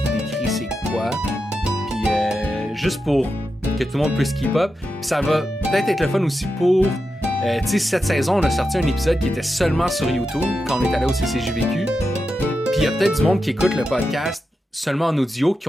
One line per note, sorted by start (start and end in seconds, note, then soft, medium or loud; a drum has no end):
0.04 0.42 D2 medium
0.04 0.25 B2 medium
0.04 0.25 F#3 medium
0.04 0.26 A3 medium
0.04 0.26 D4 medium
0.04 0.26 F#4 medium
0.04 0.18 D5 loud
0.19 0.31 C#5 medium
0.32 0.44 D5 medium
0.44 0.67 E2 medium
0.44 0.55 B2 medium
0.44 0.55 F#3 medium
0.44 0.56 A3 loud
0.44 0.56 D4 medium
0.44 0.56 F#4 medium
0.44 0.69 E5 medium
0.68 0.84 G#5 medium
0.68 muted upright bass stroke soft
0.82 1.22 F#2 medium
0.82 1.05 B2 medium
0.82 1.05 F#3 medium
0.82 1.05 A3 medium
0.82 1.06 D4 medium
0.82 1.06 F#4 medium
0.82 1.09 A5 medium
1.12 1.25 B5 loud
1.23 1.62 G#2 medium
1.23 1.35 B2 medium
1.23 1.35 F#3 medium
1.23 1.35 A3 loud
1.23 1.35 D4 medium
1.23 1.35 F#4 medium
1.28 1.50 G#5 medium
1.52 1.65 A5 loud
1.63 1.86 G2 medium
1.63 1.85 D3 medium
1.63 1.85 F3 medium
1.63 1.85 B3 medium
1.63 1.86 D4 medium
1.63 1.86 G4 medium
1.63 1.89 B5 loud
1.89 2.04 A5 medium
1.89 muted upright bass stroke soft
2.03 2.42 F2 medium
2.03 2.15 D3 medium
2.03 2.15 F3 medium
2.03 2.15 B3 loud
2.03 2.15 D4 medium
2.03 2.15 G4 loud
2.03 2.29 G5 medium
2.31 3.13 G#5 medium
2.43 2.82 E2 medium
2.43 2.65 E3 medium
2.43 2.65 B3 medium
2.43 2.65 D4 medium
2.43 2.65 G#4 medium
2.83 3.22 B1 medium
2.83 2.94 E3 medium
2.83 2.94 B3 medium
2.83 2.95 D4 medium
2.83 2.95 G#4 loud
3.23 3.61 A1 medium
3.23 3.44 C#3 medium
3.23 3.45 E3 medium
3.23 3.45 A3 medium
3.23 3.45 C#4 medium
3.23 3.45 G#4 medium
3.63 4.01 B1 medium
3.63 3.74 C#3 medium
3.63 3.75 E3 medium
3.63 3.75 A3 medium
3.63 3.75 C#4 medium
3.63 4.01 G#4 medium
3.63 3.75 G#4 medium
4.01 4.40 C#2 medium
4.01 4.24 C#3 medium
4.01 4.24 E3 medium
4.01 4.25 A3 medium
4.01 4.25 C#4 medium
4.01 4.25 G#4 medium
4.01 4.41 C#5 medium
4.42 4.81 E2 medium
4.42 4.54 C#3 medium
4.42 4.54 E3 medium
4.42 4.55 A3 medium
4.42 4.55 C#4 medium
4.42 4.55 G#4 medium
4.82 5.05 G2 medium
4.82 5.03 D3 medium
4.82 5.04 F3 medium
4.82 5.04 B3 medium
4.82 5.04 D4 medium
4.82 5.04 G4 medium
5.06 muted upright bass stroke soft
5.21 5.60 A2 medium
5.21 5.34 D3 medium
5.21 5.33 F3 medium
5.21 5.34 B3 medium
5.21 5.34 D4 loud
5.21 5.34 G4 medium
5.21 5.61 D5 medium
5.61 6.00 B2 medium
5.61 5.84 D3 medium
5.61 5.84 F3 medium
5.61 5.84 B3 medium
5.61 5.84 D4 medium
5.61 5.84 G4 medium
5.61 6.00 G5 loud
6.01 6.40 C#3 medium
6.01 6.13 D3 medium
6.01 6.13 F3 medium
6.01 6.13 B3 medium
6.01 6.14 D4 medium
6.01 6.14 G4 medium
6.41 6.80 C3 medium
6.41 6.63 C3 medium
6.41 6.63 G3 medium
6.41 6.63 B3 medium
6.41 6.64 E4 medium
6.41 6.64 G4 medium
6.81 7.20 B2 medium
6.81 6.93 C3 medium
6.81 6.93 G3 medium
6.81 6.94 B3 medium
6.81 6.94 E4 loud
6.81 6.94 G4 medium
6.81 7.20 E5 medium
7.21 7.60 G2 medium
7.21 7.43 C3 medium
7.21 7.44 G3 medium
7.21 7.44 B3 medium
7.21 7.44 E4 medium
7.21 7.44 G4 medium
7.21 7.60 G5 medium
7.61 8.00 A2 medium
7.61 7.73 C3 medium
7.61 7.73 G3 medium
7.61 7.74 B3 medium
7.61 7.74 E4 medium
7.61 7.74 G4 medium
8.02 8.40 G2 medium
8.02 8.23 D3 medium
8.02 8.23 F3 medium
8.02 8.23 A#3 medium
8.02 8.23 D4 medium
8.02 8.24 G4 medium
8.42 8.80 D2 medium
8.42 8.53 D3 medium
8.42 8.53 F3 medium
8.42 8.53 A#3 medium
8.42 8.53 D4 medium
8.42 8.53 G4 medium
8.42 8.79 G5 medium
8.80 9.19 C2 medium
8.80 9.03 C3 medium
8.80 9.03 G3 medium
8.80 9.03 A#3 medium
8.80 9.03 E4 medium
8.80 9.03 G4 medium
8.80 9.19 E5 medium
9.21 9.59 G1 medium
9.21 9.32 C3 medium
9.21 9.33 G3 medium
9.21 9.33 A#3 medium
9.21 9.33 E4 medium
9.21 9.33 G4 medium
9.60 9.83 F1 medium
9.60 9.82 F3 medium
9.60 9.83 C4 medium
9.60 9.83 E4 medium
9.60 9.83 A4 medium
9.86 10.01 D5 medium
9.86 muted upright bass stroke soft
10.00 10.39 G1 medium
10.00 10.12 F3 medium
10.00 10.12 C4 medium
10.00 10.12 E4 medium
10.00 10.12 A4 medium
10.04 10.28 F5 medium
10.28 10.41 G5 medium
10.40 10.79 A1 medium
10.40 10.62 F3 medium
10.40 10.62 C4 medium
10.40 10.62 E4 medium
10.40 10.62 A4 medium
10.40 10.66 A5 loud
10.69 10.81 B5 loud
10.80 11.18 C2 medium
10.80 10.92 F3 medium
10.80 10.92 C4 medium
10.80 10.92 E4 medium
10.80 10.92 A4 medium
10.85 11.07 G5 medium
11.08 11.22 E5 medium
11.20 11.58 D2 medium
11.20 11.42 D3 medium
11.20 11.42 A3 medium
11.20 11.42 C4 medium
11.20 11.42 F4 medium
11.20 11.42 A4 medium
11.20 11.45 F5 medium
11.47 11.60 E5 loud
11.60 11.98 A2 medium
11.60 11.71 D3 medium
11.60 11.71 A3 medium
11.60 11.71 C4 medium
11.60 11.71 F4 medium
11.60 11.72 A4 medium
11.60 11.85 D5 medium
11.87 12.00 C5 medium
11.99 12.38 G2 medium
11.99 12.21 D3 medium
11.99 12.22 F3 medium
11.99 12.22 B3 medium
11.99 12.22 D4 medium
11.99 12.22 G4 medium
11.99 12.13 B4 medium
12.15 12.27 C#5 medium
12.28 12.40 B4 medium
12.39 12.77 B2 medium
12.39 12.51 D3 loud
12.39 12.51 F3 medium
12.39 12.51 B3 medium
12.39 12.51 D4 loud
12.39 12.51 G4 medium
12.39 12.65 A4 medium
12.66 12.81 C5 medium
12.78 13.17 A2 medium
12.78 13.00 C#3 medium
12.78 13.01 E3 medium
12.78 13.01 A3 medium
12.78 13.01 C#4 medium
12.78 13.01 G#4 medium
12.78 13.04 C#5 loud
13.05 13.14 A4 medium
13.18 13.57 G#2 medium
13.18 13.31 C#3 medium
13.18 13.31 E3 loud
13.18 13.31 A3 medium
13.18 13.31 C#4 medium
13.18 13.31 G#4 medium
13.59 13.82 F#2 medium
13.59 13.80 C#3 medium
13.59 13.80 E3 medium
13.59 13.81 A3 medium
13.59 13.81 C#4 medium
13.59 13.81 G#4 medium
13.59 13.84 G#5 loud
13.84 13.99 E5 medium
13.84 muted upright bass stroke soft
13.98 14.34 F2 medium
13.98 14.10 C#3 medium
13.98 14.10 E3 medium
13.98 14.10 A3 medium
13.98 14.10 C#4 medium
13.98 14.10 G#4 loud
13.98 14.24 F#5 loud
14.26 14.34 E5 medium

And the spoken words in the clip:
qui décrit c'est quoi. Puis euh, juste pour que tout le monde puisse keep up. Puis ça va peut-être être le fun aussi pour. euh, tu sais, cette saison, on a sorti un épisode qui était seulement sur YouTube quand on est allé au CCJVQ. Puis il y a peut-être du monde qui écoute le podcast seulement en audio, qui